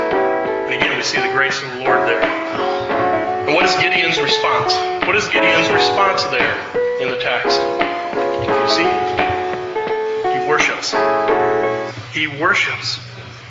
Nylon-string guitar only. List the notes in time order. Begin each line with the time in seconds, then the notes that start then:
0.13 G4
0.47 A4
1.17 G4
1.87 F#4
2.22 E4
3.13 E4
3.27 F#4
3.62 F#4
4.17 A4
4.31 A4
4.66 F#4
5.70 G#4
6.06 C#5
6.75 B4
7.44 G#4
7.79 F4
8.70 E4
8.84 F#4
9.19 F#4
9.75 A4
9.89 A4
10.24 F#4
11.29 A4
11.63 C#5